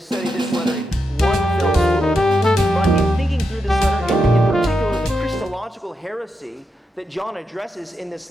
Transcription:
0.11 snare medium
0.24 snare medium
0.38 snare medium
0.52 snare medium
0.65 snare medium
0.91 1.32 C2 medium
0.91 ride soft
1.19 1.59 G3 medium
1.19 1.59 G4 medium
1.19 kick medium
1.19 ride medium
1.32 1.73 F2 medium
1.32 hi-hat pedal soft
1.60 1.74 G3 medium
1.60 2.14 D4 soft
1.60 2.14 G4 soft
1.60 1.77 G4 medium
1.60 2.14 A4 medium
1.60 2.15 A#4 medium
1.60 ride soft
1.73 2.15 D#2 medium
1.73 1.98 F3 medium
1.73 2.00 F4 medium
1.73 ride soft
1.99 2.13 D#3 medium
1.99 2.15 D#4 medium
2.14 2.56 G2 medium
2.14 2.40 G3 medium
2.14 2.41 G4 medium
2.14 ride soft
2.30 snare soft
2.41 2.55 A3 medium
2.41 2.56 A4 medium
2.41 snare soft
2.41 ride soft
2.56 2.98 F2 medium
2.56 3.21 G3 medium
2.56 3.22 G4 medium
2.56 snare soft
2.56 hi-hat pedal soft
2.56 ride medium
2.84 2.98 F3 medium
2.84 2.98 A#3 medium
2.84 2.98 D#4 medium
2.84 2.99 G4 medium
2.84 kick soft
2.84 ride soft
2.98 3.39 D#2 medium
2.98 ride soft
3.40 3.81 C2 medium
3.40 ride soft
3.68 3.97 G3 medium
3.68 3.98 G4 medium
3.68 kick soft
3.81 4.22 D2 medium
3.81 hi-hat pedal medium
3.81 ride medium
4.00 4.10 F3 medium
4.00 4.14 F4 medium
4.08 4.61 D#3 medium
4.08 4.50 G3 medium
4.08 4.61 A3 medium
4.08 4.62 D4 medium
4.08 4.62 F4 medium
4.08 ride medium
4.12 4.52 G4 medium
4.24 4.48 A#1 medium
4.50 4.67 F3 medium
4.50 4.69 F4 medium
4.50 muted upright bass stroke soft
4.64 5.04 G1 medium
4.64 5.06 D#3 medium
4.64 5.07 D#4 medium
4.64 ride soft
4.91 snare soft
5.05 5.45 A1 medium
5.05 5.70 C4 medium
5.05 hi-hat pedal soft
5.05 ride medium
5.09 5.71 C5 medium
5.31 5.84 G3 medium
5.31 5.85 C4 soft
5.31 5.85 F4 soft
5.31 5.85 A4 medium
5.31 snare soft
5.31 ride soft
5.45 5.86 A#1 medium
5.45 ride soft

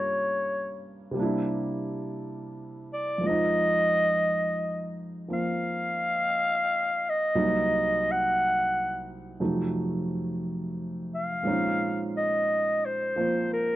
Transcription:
0.00 1.14 G2 soft
0.00 1.13 G3 soft
0.00 1.16 A#3 soft
0.00 1.17 C#4 soft
0.00 1.19 F4 medium
0.00 0.86 C#5 medium
1.11 3.21 C3 soft
1.11 3.22 G3 soft
1.17 3.24 A#3 soft
1.17 3.25 D4 soft
1.22 3.26 E4 soft
2.93 3.28 D5 medium
3.18 7.33 F2 soft
3.18 5.27 F3 soft
3.24 7.35 G#3 soft
3.24 5.30 C4 soft
3.24 4.99 D#5 loud
3.29 7.35 D#4 soft
5.28 7.35 F3 soft
5.28 7.34 A#3 soft
5.28 7.36 C4 soft
5.33 7.11 F5 loud
7.09 8.13 D#5 medium
7.35 9.40 C2 soft
7.35 9.39 C3 soft
7.35 9.39 F#3 soft
7.35 9.40 A#3 soft
7.35 9.40 D#4 medium
8.11 9.11 F#5 medium
9.40 11.44 F2 soft
9.40 11.44 C3 soft
9.40 11.45 F#3 soft
9.40 11.45 A3 soft
9.40 11.45 D#4 soft
11.15 12.10 F5 medium
11.43 13.76 A#2 soft
11.43 13.15 F3 soft
11.43 13.76 G#3 soft
11.43 13.18 C4 soft
11.47 13.76 C#4 soft
11.47 13.76 D#4 medium
12.17 12.87 D#5 medium
12.86 13.51 C5 medium
13.16 13.76 F3 soft
13.16 13.76 A#3 soft
13.16 13.76 C4 soft
13.53 13.76 A#4 medium

